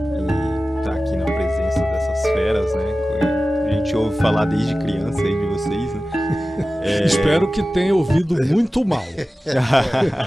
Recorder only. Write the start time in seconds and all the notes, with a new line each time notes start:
0.10 C#5
0.19 A4
0.95 C#5
1.18 E5
2.35 D5
2.70 C#5
4.03 A4
4.70 A4
4.80 G#4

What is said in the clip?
e estar tá aqui na presença dessas feras, né? A gente ouve falar desde criança aí de vocês, né? É... Espero que tenha ouvido muito mal.